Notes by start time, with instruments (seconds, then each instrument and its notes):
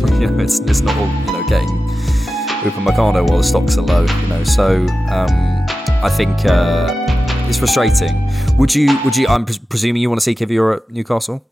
0.05 fingered electric bass B1, tine electric piano A3 C#4 D4, kick, closed hi-hat
0.10 tine electric piano E4 B4
0.48 closed hi-hat
0.68 fingered electric bass C#2, kick, clap
0.88 grand piano A5, clap, closed hi-hat
1.28 grand piano B5, muted fingered electric bass stroke, closed hi-hat
1.48 fingered electric bass A1, kick
1.68 closed hi-hat
2.08 kick, closed hi-hat
2.27 grand piano G#5
2.48 clap, closed hi-hat
2.88 fingered electric bass A1, grand piano F#5, closed hi-hat
3.24 fingered electric bass B1, tine electric piano A3 C#4 D4, kick, closed hi-hat
3.30 tine electric piano E4 B4
3.68 kick, closed hi-hat
3.88 fingered electric bass G#1, kick, clap
4.08 clap, closed hi-hat
4.48 tine electric piano G#5, muted fingered electric bass stroke, kick, closed hi-hat
4.68 fingered electric bass A1
4.88 tine electric piano A5, closed hi-hat
5.08 tine electric piano G#5
5.28 fingered electric bass F#1, tine electric piano F#5, kick, closed hi-hat
5.68 tine electric piano E5, clap, closed hi-hat
5.88 tine electric piano E5, kick
6.08 fingered electric bass G#1, tine electric piano C#5, closed hi-hat
6.44 tine electric piano A3 C4 D4, kick
6.48 fingered electric bass A1, tine electric piano G4 B4, grand piano D5, closed hi-hat
6.88 grand piano F#5, closed hi-hat
7.08 fingered electric bass B1, kick, clap
7.28 clap, closed hi-hat
7.68 grand piano G5, muted fingered electric bass stroke, closed hi-hat
7.88 fingered electric bass G1, kick
8.08 closed hi-hat
8.48 kick, closed hi-hat
8.88 grand piano A5, clap, closed hi-hat
9.28 fingered electric bass G1, open hi-hat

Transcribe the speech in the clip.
you know, it's it's not all you know getting Upamecano while the stocks are low. You know, so um, I think uh, it's frustrating. Would you? Would you? I'm pres- presuming you want to see Kiwior at Newcastle.